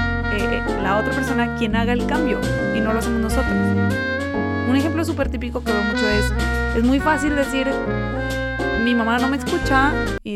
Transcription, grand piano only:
0.66 1.23 C4 medium
0.66 1.23 D4 medium
0.66 1.23 F4 medium
0.66 1.23 G#4 medium
1.98 2.55 B3 medium
1.98 2.55 D4 soft
1.98 2.55 F4 medium
1.98 2.55 A4 medium
2.58 2.84 A#3 soft
2.58 2.84 D4 medium
2.58 2.84 D#4 medium
2.58 2.84 G4 medium
3.45 4.13 A#3 medium
3.45 4.13 D4 soft
3.45 4.13 D#4 soft
3.45 4.13 G4 medium
4.33 5.57 A#3 medium
4.33 5.57 D#4 soft
4.33 5.57 E4 soft
4.33 5.57 G#4 medium
7.69 8.27 C#4 medium
7.69 8.27 F4 medium
7.69 8.27 G#4 medium
7.69 8.27 C5 medium
8.59 8.73 C#4 medium
8.59 8.73 F4 medium
8.59 8.73 G4 medium
8.59 8.73 C5 medium
9.63 10.18 C4 medium
9.63 10.18 D#4 soft
9.63 10.18 G4 soft
9.63 10.18 A#4 medium

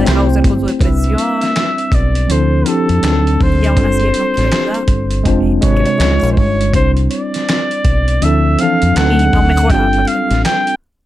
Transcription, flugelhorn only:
0.00 0.44 G5 loud
0.83 1.96 E5 medium
1.94 2.33 D5 medium
2.31 2.69 C5 medium
2.67 3.44 A4 medium
3.42 5.39 C5 medium
5.64 6.28 C#5 medium
6.32 6.39 C5 medium
6.38 6.74 C#5 medium
6.75 6.91 C5 medium
7.11 8.25 D5 medium
8.23 8.62 E5 medium
8.61 8.98 F5 loud
8.96 9.72 F#5 loud
9.71 10.09 G5 loud
10.07 10.44 F5 loud
10.45 10.76 G5 loud

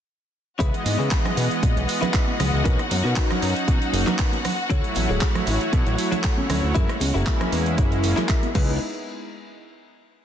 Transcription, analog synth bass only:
0.60 0.72 C#2 loud
0.86 0.97 G#2 medium
0.99 1.09 C#3 medium
1.37 1.49 B2 loud
1.63 1.74 A#2 medium
1.76 1.86 B1 loud
2.40 2.51 C#2 medium
2.54 2.64 C#2 medium
2.65 2.77 B1 loud
2.91 3.03 F#2 medium
3.05 3.15 B2 medium
3.42 3.54 F#2 loud
3.68 3.79 B2 medium
3.93 4.05 F#1 medium
4.70 4.82 D2 medium
4.96 5.08 A1 medium
5.10 5.20 D1 medium
5.47 5.59 A1 loud
5.73 5.85 B2 medium
5.87 5.97 A1 loud
6.50 6.61 D2 medium
6.63 6.73 D2 medium
6.76 6.87 F#2 loud
7.01 7.13 C#2 medium
7.15 7.25 F#1 loud
7.52 7.80 E2 loud
7.78 8.14 F#1 loud
8.55 8.79 C#2 loud

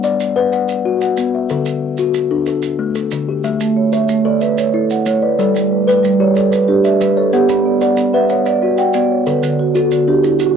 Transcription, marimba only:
3.61 3.93 A3 medium
3.76 4.25 C#5 medium
3.93 4.41 E5 medium
4.09 4.41 A3 medium
4.25 4.74 D5 medium
4.41 4.90 B4 medium
4.58 4.90 C#5 medium
4.74 5.22 A4 medium
4.91 5.39 F#5 medium
5.06 5.38 C#5 medium
5.22 5.70 B4 medium
5.39 5.71 A4 medium
5.55 5.87 G3 medium
5.71 6.19 B4 medium
5.87 6.36 D5 medium
6.03 6.35 G3 medium
6.20 6.68 C#5 medium
6.35 6.84 A4 medium
6.51 6.84 B4 medium
6.68 7.16 G4 medium
6.84 7.33 E5 medium
7.00 7.33 B4 medium
7.17 7.65 A4 medium
7.33 7.65 G4 medium
7.49 7.81 B3 medium
7.65 8.14 D5 medium
7.81 8.30 F#5 medium
7.97 8.30 B3 medium
8.13 8.62 E5 medium
8.30 8.78 C#5 medium
8.46 8.78 D5 medium
8.62 9.11 B4 medium
8.78 9.27 G5 medium
8.95 9.27 D5 medium
9.11 9.60 C#5 medium
9.27 9.59 B4 medium
9.43 9.76 D3 medium
9.60 10.08 F#4 medium
9.76 10.24 A4 medium
9.92 10.24 D3 medium
10.08 10.56 G4 medium
10.24 10.56 E4 medium
10.40 10.56 F#4 medium

